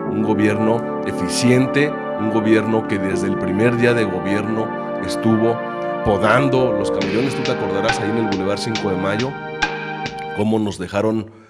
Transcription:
Already playing: A4
0.05 D3 F#3 A3 C4 D4 F#4 D5
3.09 D3 F3 G3 A#3 F4 G4 D5
4.84 F4
6.37 F4 D5
6.59 C5
6.81 D4 A#4
7.00 F1 D#3 G#3 A#3 G4 A#4 G5, kick, closed hi-hat, crash
7.45 closed hi-hat
7.89 cross-stick, closed hi-hat
8.32 F1, kick, closed hi-hat
8.75 closed hi-hat
9.19 F1, kick, closed hi-hat
9.62 cross-stick, closed hi-hat
10.06 F1, kick, closed hi-hat

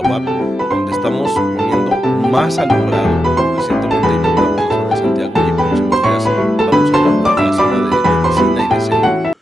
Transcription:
0.05 C3 G4 G5
0.27 A4 A5
0.39 G3 C4 E4
0.59 B4 B5
0.71 G2 C5 C6
0.92 B4 B5
1.05 G3 C4 E4
1.25 A4 A5
1.36 G2 B4 B5
1.59 A4 A5
1.72 G3 D4 F4 B4 B5
1.91 G4 G5
2.03 C3 A4 A5
2.24 G4 G5
2.37 E3 C4 E4 G4 G5
2.58 F4 F5
2.70 A1 A2 G4 G5
2.92 A4 E5 A5
3.05 E1 E2
3.24 B4 B5
3.37 E3 C4 E4 C5 C6
3.58 B4 B5
3.70 A1 A2
3.91 A4 A5
4.03 E2 B4 B5
4.24 A4 A5
4.37 G#3 D4 E4 B4 B5
4.58 G#4 G#5
4.70 A2 A4 A5
4.91 G4 G5
5.04 G3 C4 E4
5.35 E2 A4 A5
5.58 B4 G5 B5
5.71 G3 B3 D4
5.92 C5 C6
6.04 A2 C#5 C#6
6.25 B4 B5
6.37 G3 A3 E4
6.59 A4 A5
6.72 D3 B4 B5
6.94 C5 A5 C6
7.04 F#3 A3 D4
7.25 D5 D6
7.37 G2 E5 E6
7.58 D5 B5 D6
7.70 G3 B3 D4
7.92 B4 B5
8.04 E2 B4 B5
8.24 C5 C6
8.37 G3 B3 E4 B4 B5
8.59 A5
8.70 A2 G4 G5
8.92 A4 A5
9.03 E3 C#4 E4 F#4 F#5
9.25 E4 E5

